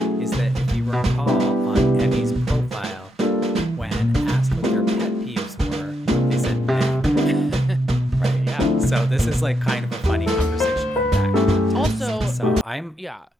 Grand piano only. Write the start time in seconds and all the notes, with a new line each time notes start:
Already playing: F#3 A3 C#4 E4 G#4
1.26 G3 B3 D4 E4 G4
1.75 G3 B3 D4 E4 G4
3.19 G3 A#3 D4 F4 A4
4.62 G3 A3 C4 E4 F4
6.08 G#3 A#3 C4 D4 F4
7.15 G3 B3 C4 D4 E4
8.59 F3 A3 C4 D4 E4
10.05 E4 G4
10.26 A4
10.60 C5
10.96 B4
11.34 A3 C#4 E4 G4 A4
12.43 A3 D#4 F#4 G4